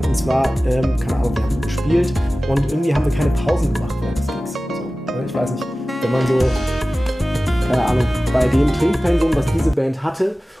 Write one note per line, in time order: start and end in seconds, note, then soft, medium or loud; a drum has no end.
0.00 0.39 D#2 loud
0.00 1.07 C#3 medium
0.00 6.37 F3 medium
0.00 0.24 G3 medium
0.00 1.08 G3 medium
0.00 1.07 A#3 medium
0.00 0.24 C#4 medium
0.00 1.08 D#4 medium
0.00 0.24 D#4 medium
0.00 0.24 F4 loud
0.00 kick loud
0.00 shaker medium
0.04 0.14 G4 medium
0.04 0.14 A#4 medium
0.17 shaker soft
0.31 0.41 A#4 medium
0.31 0.40 C#5 medium
0.44 0.55 C2 medium
0.44 0.64 G3 medium
0.44 0.64 C#4 medium
0.44 0.64 D#4 medium
0.44 0.64 F4 medium
0.44 0.54 A#4 medium
0.44 0.53 C#5 medium
0.44 cross-stick loud
0.44 shaker medium
0.56 kick medium
0.56 shaker medium
0.71 shaker soft
0.83 1.06 A#1 medium
0.83 1.03 G3 medium
0.83 1.03 C#4 medium
0.83 1.04 D#4 medium
0.83 1.04 F4 medium
0.83 0.94 C5 medium
0.83 0.94 D#5 medium
0.83 kick loud
0.98 shaker soft
1.09 1.45 C#2 loud
1.09 2.15 C#3 medium
1.09 1.83 G#3 medium
1.09 4.25 G#3 medium
1.09 1.83 C4 medium
1.09 1.83 C#4 medium
1.09 4.25 F4 medium
1.09 1.84 F4 loud
1.09 3.20 C5 medium
1.09 kick medium
1.09 shaker medium
1.24 shaker medium
1.36 1.47 A#4 medium
1.36 1.47 C#5 medium
1.36 kick loud
1.36 cross-stick loud
1.50 1.61 C#2 loud
1.50 shaker medium
1.63 1.91 G#1 medium
1.63 cross-stick medium
1.63 shaker medium
1.77 1.86 G#4 medium
1.77 1.86 C5 medium
1.77 shaker medium
1.89 2.12 C2 medium
1.89 2.10 G#3 medium
1.89 2.10 C4 medium
1.89 2.10 C#4 medium
1.89 2.10 F4 medium
1.89 2.00 G4 medium
1.89 2.00 A#4 medium
2.04 shaker medium
2.15 2.51 F1 loud
2.15 3.21 D#3 medium
2.15 2.36 G#3 loud
2.15 2.36 C4 medium
2.15 2.36 D#4 medium
2.15 2.36 F4 loud
2.15 2.27 F4 medium
2.15 2.26 G#4 medium
2.15 kick loud
2.15 shaker medium
2.30 shaker soft
2.43 2.53 G#4 medium
2.43 2.53 C5 medium
2.57 2.67 G#1 medium
2.57 2.76 G#3 medium
2.57 2.76 C4 medium
2.57 2.76 D#4 medium
2.57 2.76 F4 medium
2.57 2.66 G#4 medium
2.57 2.66 C5 medium
2.57 cross-stick loud
2.57 shaker medium
2.69 shaker medium
2.83 shaker soft
2.95 3.18 G#1 medium
2.95 3.16 G#3 medium
2.95 3.16 C4 medium
2.95 3.16 D#4 medium
2.95 3.16 F4 medium
2.95 3.06 C5 medium
2.95 3.06 D#5 medium
2.95 kick loud
2.95 cross-stick loud
3.10 shaker medium
3.21 3.57 A#1 loud
3.21 6.37 C#3 medium
3.21 3.96 G#3 medium
3.21 3.96 A#3 medium
3.21 5.32 A#3 medium
3.21 3.96 C#4 medium
3.21 3.96 F4 loud
3.21 kick loud
3.21 shaker medium
3.36 shaker medium
3.49 3.59 A#4 medium
3.49 3.59 C#5 medium
3.49 kick loud
3.49 cross-stick loud
3.63 3.86 A#1 medium
3.63 shaker medium
3.75 cross-stick medium
3.75 shaker medium
3.90 4.12 A#1 medium
3.90 3.99 G#4 medium
3.90 3.98 C5 medium
3.90 shaker medium
4.01 4.22 G#3 medium
4.01 4.22 A#3 medium
4.01 4.22 C#4 medium
4.01 4.22 F4 medium
4.01 4.13 G4 medium
4.01 4.12 A#4 medium
4.16 4.26 C#2 loud
4.16 shaker medium
4.28 4.49 G3 medium
4.28 5.33 G3 medium
4.28 4.49 C#4 medium
4.28 5.33 D#4 medium
4.28 4.49 D#4 medium
4.28 4.49 F4 loud
4.28 4.39 G4 medium
4.28 4.39 A#4 medium
4.55 4.66 A#4 medium
4.55 4.65 C#5 medium
4.69 4.88 G3 medium
4.69 4.88 C#4 medium
4.69 4.89 D#4 medium
4.69 4.89 F4 medium
4.69 4.78 A#4 medium
4.69 4.78 C#5 medium
5.08 5.28 G3 medium
5.08 5.28 C#4 medium
5.08 5.28 D#4 medium
5.08 5.29 F4 medium
5.08 5.19 C5 medium
5.08 5.18 D#5 medium
5.34 6.08 G#3 medium
5.34 6.39 G#3 medium
5.34 6.08 C4 medium
5.34 6.08 C#4 medium
5.34 6.39 F4 medium
5.34 6.08 F4 loud
5.34 6.39 C5 medium
5.62 5.72 A#4 medium
5.62 5.71 C#5 medium
5.89 6.43 C#4 medium
6.03 6.11 G#4 medium
6.03 6.11 C5 medium
6.14 6.34 G#3 medium
6.14 6.34 C4 medium
6.14 6.35 C#4 medium
6.14 6.35 F4 medium
6.14 6.25 G4 medium
6.14 6.24 A#4 medium
6.40 6.76 F1 loud
6.40 6.61 G#3 medium
6.40 6.61 C4 medium
6.40 6.61 D#4 medium
6.40 6.96 D#4 loud
6.40 6.61 F4 loud
6.40 kick loud
6.40 crash loud
6.40 shaker medium
6.55 6.64 F4 medium
6.55 6.64 G#4 medium
6.55 shaker soft
6.67 6.78 G4 medium
6.67 6.77 A#4 medium
6.67 shaker medium
6.81 6.92 G#1 medium
6.81 7.01 G#3 medium
6.81 7.01 C4 medium
6.81 7.01 D#4 medium
6.81 7.01 F4 medium
6.81 cross-stick loud
6.81 shaker loud
6.94 7.23 C4 medium
6.94 kick medium
6.94 shaker medium
7.08 7.17 G#4 medium
7.08 7.17 C5 medium
7.08 shaker medium
7.20 7.43 G#1 loud
7.20 7.41 G#3 medium
7.20 7.41 C4 medium
7.20 7.41 D#4 medium
7.20 7.47 D#4 loud
7.20 7.41 F4 medium
7.20 shaker medium
7.35 7.44 G4 medium
7.35 7.43 A#4 medium
7.35 mid tom loud
7.35 shaker medium
7.46 7.82 A#1 loud
7.46 8.20 G#3 medium
7.46 8.21 A#3 medium
7.46 8.21 C#4 medium
7.46 8.21 F4 loud
7.46 7.76 F4 loud
7.46 kick loud
7.46 shaker medium
7.61 7.70 G#4 medium
7.61 7.70 C5 medium
7.61 shaker medium
7.73 8.29 D#4 loud
7.73 7.84 G4 medium
7.73 7.84 A#4 medium
7.73 cross-stick loud
7.73 shaker medium
7.88 8.11 A#1 medium
7.88 mid tom medium
7.88 shaker loud
8.00 8.11 F4 medium
8.00 8.10 G#4 medium
8.00 kick medium
8.00 cross-stick loud
8.00 shaker medium
8.14 8.37 A#1 medium
8.14 shaker medium
8.26 8.47 G#3 medium
8.26 8.47 A#3 medium
8.26 8.47 C#4 medium
8.26 8.56 C#4 medium
8.26 8.47 F4 medium
8.26 8.37 G4 medium
8.26 8.37 A#4 medium
8.26 shaker medium
8.41 8.51 C#2 loud
8.41 8.50 F4 medium
8.41 8.50 G#4 medium
8.41 shaker loud
8.53 8.88 D#2 loud
8.53 8.73 G3 loud
8.53 8.73 C#4 medium
8.53 8.74 D#4 medium
8.53 8.74 F4 loud
8.53 9.09 F4 loud
8.53 kick loud
8.53 shaker medium
8.67 8.77 D#4 medium
8.67 8.76 G4 medium
8.67 shaker soft
8.80 8.90 G4 medium
8.80 8.90 A#4 medium
8.80 shaker medium
8.94 9.04 C2 medium
8.94 9.13 G3 medium
8.94 9.13 C#4 medium
8.94 9.13 D#4 medium
8.94 9.13 F4 medium
8.94 cross-stick loud
8.94 shaker medium
9.06 9.60 D#4 medium
9.06 kick medium
9.06 shaker medium
9.21 9.30 G#4 medium
9.21 9.29 C5 medium
9.21 shaker medium
9.32 9.55 A#1 medium
9.32 9.53 G3 medium
9.32 9.53 C#4 medium
9.32 9.53 D#4 medium
9.32 9.53 F4 medium
9.32 cross-stick loud
9.32 shaker medium
9.47 9.56 G4 medium
9.47 9.56 A#4 medium
9.47 mid tom loud
9.47 shaker medium
9.58 9.73 C#2 loud
9.58 9.73 G#3 medium
9.58 9.73 C4 medium
9.58 9.73 C#4 medium
9.58 9.73 F4 loud
9.58 kick loud
9.58 shaker medium